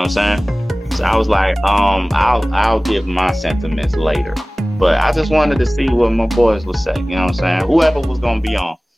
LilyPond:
<<
  \new Staff \with { instrumentName = "Synth pluck" } { \time 4/4 \key bes \minor \tempo 4 = 139 des'8 bes8 c''8 bes'4 des'4 f''8 | bes4 c''8 des'4 c'4 des''8 | aes8 aes8 aes'8 aes''4 aes4 aes''8 | aes8 aes8 aes'8 aes''4 aes4 aes''8 |
des'8 bes8 c''8 bes'4 des'4 f''8 | }
  \new Staff \with { instrumentName = "808-style bass" } { \clef bass \time 4/4 \key bes \minor bes,,8. bes,,16 bes,8 bes,,4 bes,,8 bes,,4~ | bes,,8. bes,,16 bes,,2~ bes,,8 bes,,8 | aes,,8 bes,,16 aes,,16 aes,,8 aes,,8 r8 aes,8 aes,,4~ | aes,,8. ees,16 aes,,8 aes,,4. ees,16 aes,,16 aes,,8 |
bes,,8. bes,,16 bes,8 bes,,4 bes,,8 bes,,4 | }
  \new DrumStaff \with { instrumentName = "Drums" } \drummode { \time 4/4 <cymc hh bd>8. <hh bd>16 r8 <hh bd ss>8 <hc hh sn>8 hh8 r8 hh16 hh16 | hh8. <hh bd>16 r8 <hh ss>8 hh8 <hc hh sn>8 r16 hh16 <hh hho bd>8 | <hh bd>8. <hh bd>16 r8 <hh bd ss>8 <hc hh sn>8 hh8 r8 hh16 hh16 | r8. bd16 r8 <bd ss>8 r8 <hc sn>8 r8 <bd ss>8 |
<hh bd>8. <hh bd>16 r8 <hh bd ss>8 <hc hh sn>8 hh8 r8 hh16 hh16 | }
>>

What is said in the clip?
I'm saying? Mm-hmm. So I was like, um, I'll I'll give my sentiments later. But I just wanted to see what my boys would say. You know what I'm saying? Whoever was gonna be on